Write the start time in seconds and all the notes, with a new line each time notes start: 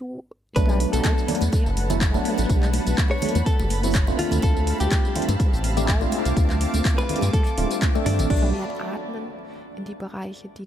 0.56 B1 F#3 A3 B3 D4 B4 F#5 A5 B5, kick, closed hi-hat, tambourine, high conga
0.69 tambourine, muted conga
0.80 open hi-hat
0.93 B1 A4, closed hi-hat, tambourine, high conga
1.04 kick, clap, closed hi-hat, tambourine, muted conga
1.18 tambourine
1.28 F#3 A3 B3 D4, open hi-hat, low conga
1.35 closed hi-hat
1.41 E2, closed hi-hat, tambourine, high conga
1.52 kick, closed hi-hat, tambourine, muted conga
1.66 F#1, tambourine
1.77 open hi-hat, high conga
1.90 F#3 A3 B3 E4, closed hi-hat, tambourine, muted conga, low conga
2.01 kick, clap, closed hi-hat, tambourine
2.14 F#3 A3 B3 D4, tambourine, high conga
2.25 open hi-hat
2.38 A1, closed hi-hat, tambourine, muted conga
2.49 B1, kick, closed hi-hat, tambourine, high conga
2.63 clap, tambourine
2.73 open hi-hat, muted conga
2.86 B1, closed hi-hat, tambourine, high conga
2.98 kick, clap, closed hi-hat, tambourine
3.11 C#5, tambourine
3.22 F#3 A3 B3 D4, open hi-hat, muted conga, low conga
3.29 closed hi-hat
3.35 E2, closed hi-hat, tambourine, high conga
3.46 A4, kick, closed hi-hat, tambourine
3.59 F#1, tambourine, muted conga
3.70 open hi-hat, high conga
3.83 F#3 A3 B3 E4, closed hi-hat, tambourine
3.95 kick, clap, closed hi-hat, tambourine
4.07 A3 C4 D4 F4, tambourine, muted conga, high conga
4.19 C4 F4 F5 A5, open hi-hat, low conga
4.31 D2, closed hi-hat, tambourine, low conga
4.42 D2 A4, kick, closed hi-hat, tambourine, muted conga, high conga
4.57 tambourine
4.67 open hi-hat
4.80 D2 G4, closed hi-hat, tambourine, high conga
4.91 kick, clap, closed hi-hat, tambourine, muted conga
5.05 tambourine
5.15 A3 C4 D4 F4, open hi-hat, low conga
5.22 closed hi-hat
5.29 G2, closed hi-hat, tambourine, muted conga, high conga
5.40 kick, closed hi-hat, tambourine
5.53 A1, tambourine
5.64 open hi-hat, high conga
5.77 A3 C4 D4 G4, closed hi-hat, tambourine, muted conga, low conga
5.88 kick, clap, closed hi-hat, tambourine
6.01 A3 C4 D4 F4, tambourine, high conga
6.12 D6, open hi-hat, muted conga
6.25 C2, closed hi-hat, tambourine
6.37 D2, kick, closed hi-hat, tambourine, high conga
6.50 clap, tambourine
6.61 open hi-hat, muted conga
6.73 D2, closed hi-hat, tambourine, high conga
6.85 kick, clap, closed hi-hat, tambourine
6.98 B4, tambourine, muted conga
7.09 A3 C4 D4 F4, open hi-hat, low conga
7.16 closed hi-hat
7.21 G2, closed hi-hat, tambourine, high conga
7.33 A4, kick, closed hi-hat, tambourine
7.46 tambourine, muted conga
7.57 D1 A3 C4 D4 F4, open hi-hat, high conga
7.71 closed hi-hat, tambourine
7.82 kick, clap, closed hi-hat, tambourine, muted conga
7.95 A3 C4 D4 A4, tambourine, high conga
8.06 G2 D4, open hi-hat, low conga
8.19 A1, closed hi-hat, tambourine, low conga
8.30 B1 F#3 A3 B3 D4 F#4 D5 A5 B5, kick, crash